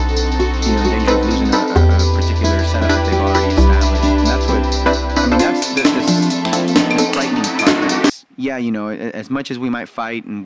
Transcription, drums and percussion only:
0.09 tambourine soft
0.16 tambourine medium
0.32 tambourine soft
0.40 tambourine soft
0.54 tambourine soft
0.62 tambourine medium
0.77 tambourine soft
0.85 tambourine soft
1.00 tambourine soft
1.08 tambourine medium
1.23 tambourine soft
1.31 tambourine soft
1.45 tambourine soft
1.52 tambourine medium
1.67 tambourine soft
1.77 tambourine soft
1.90 tambourine soft
1.99 tambourine medium
2.13 tambourine soft
2.21 tambourine soft
2.36 tambourine soft
2.45 tambourine medium
2.59 tambourine soft
2.67 tambourine medium
2.82 tambourine soft
2.89 tambourine medium
3.05 tambourine soft
3.12 tambourine medium
3.27 tambourine soft
3.35 tambourine medium
3.50 tambourine soft
3.57 tambourine soft
3.73 tambourine soft
3.81 tambourine medium
3.95 tambourine soft
4.03 tambourine soft
4.18 tambourine soft
4.25 tambourine medium
4.41 tambourine soft
4.48 tambourine medium
4.64 tambourine soft
4.72 tambourine medium
4.87 tambourine soft
4.93 tambourine medium
5.09 tambourine soft
5.16 tambourine medium
5.31 tambourine soft
5.39 closed hi-hat medium
5.39 tambourine medium
5.55 tambourine soft
5.62 closed hi-hat loud
5.62 tambourine medium
5.77 closed hi-hat medium
5.77 tambourine soft
5.77 claves medium
5.84 snare loud
5.84 closed hi-hat medium
5.84 tambourine soft
6.00 tambourine soft
6.08 closed hi-hat medium
6.08 tambourine medium
6.22 closed hi-hat soft
6.22 tambourine soft
6.30 closed hi-hat medium
6.30 tambourine medium
6.45 finger snap medium
6.45 tambourine soft
6.53 closed hi-hat loud
6.53 tambourine medium
6.68 closed hi-hat soft
6.68 tambourine soft
6.76 snare loud
6.76 closed hi-hat medium
6.76 tambourine soft
6.90 tambourine soft
6.90 claves medium
6.98 closed hi-hat loud
6.98 tambourine medium
7.13 finger snap medium
7.13 closed hi-hat medium
7.13 tambourine soft
7.20 closed hi-hat medium
7.20 tambourine medium
7.36 tambourine soft
7.44 closed hi-hat loud
7.44 tambourine medium
7.59 closed hi-hat medium
7.59 tambourine soft
7.59 claves medium
7.66 snare loud
7.66 closed hi-hat medium
7.66 tambourine medium
7.82 tambourine soft
7.89 closed hi-hat medium
7.89 tambourine medium
8.04 snare medium
8.04 closed hi-hat soft
8.04 tambourine soft

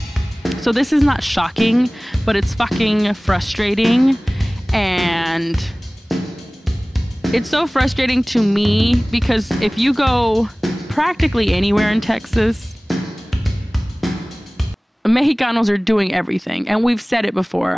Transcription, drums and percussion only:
0.02 tambourine soft
0.16 kick loud
0.16 closed hi-hat medium
0.16 tambourine soft
0.31 closed hi-hat soft
0.31 tambourine soft
0.45 snare loud
0.45 clap loud
0.45 tambourine medium
0.73 closed hi-hat medium
0.73 tambourine medium
0.87 closed hi-hat medium
0.87 tambourine soft
1.01 kick loud
1.01 closed hi-hat loud
1.01 tambourine medium
1.29 closed hi-hat medium
1.29 tambourine medium
1.44 closed hi-hat soft
1.57 snare loud
1.57 clap medium
1.57 tambourine loud
1.72 tambourine medium
1.85 closed hi-hat medium
2.00 closed hi-hat soft
2.13 kick loud
2.13 closed hi-hat loud
2.13 tambourine medium
2.29 tambourine soft
2.42 kick loud
2.42 closed hi-hat medium
2.42 tambourine medium
2.57 closed hi-hat soft
2.57 tambourine soft
2.71 snare loud
2.71 clap medium
2.71 tambourine loud
2.99 closed hi-hat medium
2.99 tambourine medium
3.14 closed hi-hat medium
3.14 tambourine soft
3.28 kick loud
3.28 closed hi-hat medium
3.28 tambourine medium
3.44 tambourine soft
3.56 closed hi-hat medium
3.56 tambourine medium
3.70 closed hi-hat soft
3.84 snare loud
3.84 clap loud
3.84 tambourine medium
3.99 tambourine medium
4.12 closed hi-hat medium
4.27 kick loud
4.27 closed hi-hat medium
4.40 kick loud
4.40 closed hi-hat loud
4.40 tambourine medium
4.56 closed hi-hat soft
4.56 tambourine soft
4.69 kick medium
4.69 closed hi-hat medium
4.69 tambourine soft
4.84 closed hi-hat soft
4.98 snare loud
4.98 clap loud
4.98 tambourine medium
5.26 closed hi-hat medium
5.26 tambourine medium
5.41 closed hi-hat medium
5.54 kick loud
5.54 closed hi-hat medium
5.54 tambourine medium
5.69 closed hi-hat soft
5.69 tambourine soft
5.82 closed hi-hat medium
5.82 tambourine medium
5.97 closed hi-hat soft
6.10 snare loud
6.10 clap medium
6.10 tambourine loud
6.25 closed hi-hat soft
6.25 tambourine medium
6.38 closed hi-hat medium
6.53 closed hi-hat medium
6.66 kick loud
6.66 closed hi-hat loud
6.66 tambourine medium
6.83 closed hi-hat soft
6.95 kick loud
6.95 closed hi-hat medium
6.95 tambourine medium
7.11 closed hi-hat medium
7.24 snare loud
7.24 clap medium
7.24 tambourine medium
7.52 closed hi-hat medium
7.52 tambourine medium
7.67 closed hi-hat medium
7.67 tambourine soft
7.81 kick loud
7.81 closed hi-hat loud
7.81 tambourine soft
7.96 tambourine soft
8.08 closed hi-hat medium
8.08 tambourine medium
8.23 closed hi-hat soft
8.37 high tom medium
8.37 tambourine loud
8.52 tambourine medium
8.65 mid tom loud
8.80 floor tom loud
8.93 kick loud
8.93 closed hi-hat medium
8.93 tambourine medium
9.08 closed hi-hat soft
9.08 tambourine soft
9.22 kick medium
9.22 closed hi-hat medium
9.22 tambourine medium
9.37 closed hi-hat soft
9.37 tambourine soft
9.51 snare loud
9.51 clap loud
9.51 tambourine medium
9.78 closed hi-hat medium
9.78 tambourine medium
9.93 closed hi-hat medium
9.93 tambourine soft
10.07 kick loud
10.07 closed hi-hat medium
10.07 tambourine soft
10.22 tambourine soft
10.35 closed hi-hat medium
10.35 tambourine medium
10.50 closed hi-hat soft
10.63 snare loud
10.63 clap medium
10.63 tambourine loud
10.78 tambourine medium
10.91 closed hi-hat medium
11.06 closed hi-hat medium
11.19 kick loud
11.19 closed hi-hat loud
11.19 tambourine medium
11.35 closed hi-hat soft
11.35 tambourine soft
11.48 kick loud
11.48 closed hi-hat medium
11.48 tambourine soft
11.63 closed hi-hat soft
11.77 snare loud
11.77 clap medium
11.77 tambourine medium
12.05 closed hi-hat medium
12.05 tambourine medium
12.20 closed hi-hat medium
12.20 tambourine soft
12.33 kick loud
12.33 closed hi-hat medium
12.33 tambourine medium
12.49 tambourine soft
12.61 closed hi-hat medium
12.61 tambourine medium
12.76 closed hi-hat soft
12.90 snare loud
12.90 clap medium
12.90 tambourine loud
13.04 tambourine medium
13.18 closed hi-hat medium
13.32 kick loud
13.32 closed hi-hat medium
13.45 kick loud
13.45 closed hi-hat loud
13.45 tambourine medium
13.74 kick loud
13.74 closed hi-hat medium
13.74 tambourine medium
13.90 closed hi-hat medium
14.03 snare loud
14.03 clap medium
14.03 tambourine medium
14.18 closed hi-hat soft
14.31 closed hi-hat medium
14.31 tambourine medium
14.46 closed hi-hat medium
14.46 tambourine soft
14.60 kick loud
14.60 closed hi-hat loud
14.60 tambourine soft

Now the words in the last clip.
so this is not shocking, but it's fucking frustrating. And it's so frustrating to me because if you go practically anywhere in Texas, Mexicanos are doing everything, and we've said it before.